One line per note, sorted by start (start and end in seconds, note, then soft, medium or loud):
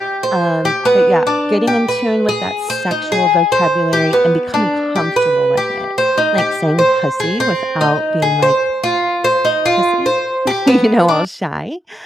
0.00 0.23 G4 medium
0.23 0.64 C5 medium
0.65 0.85 G4 medium
0.85 1.25 B3 medium
1.27 1.66 D4 medium
1.67 1.87 G4 medium
1.88 2.28 B4 medium
2.29 2.69 G#4 medium
2.70 2.90 C5 medium
2.91 3.11 D#4 medium
3.12 3.51 G#4 medium
3.52 3.92 C5 medium
3.93 4.13 G4 medium
4.13 4.53 B3 medium
4.54 4.94 D4 medium
4.96 5.15 G4 medium
5.16 5.55 B4 medium
5.57 5.97 G4 medium
5.98 6.17 C5 medium
6.18 6.37 D#4 medium
6.38 6.78 G4 medium
6.79 7.18 C5 medium
7.20 7.40 G#4 medium
7.40 7.80 C4 medium
7.81 8.21 D#4 medium
8.22 8.42 G#4 medium
8.42 8.82 C5 medium
8.84 9.23 F4 medium
9.24 9.44 C5 medium
9.45 9.65 D#4 medium
9.66 10.05 F4 medium
10.06 10.46 C5 medium
10.47 10.67 G4 medium
10.67 11.07 B3 medium
11.08 11.25 D4 medium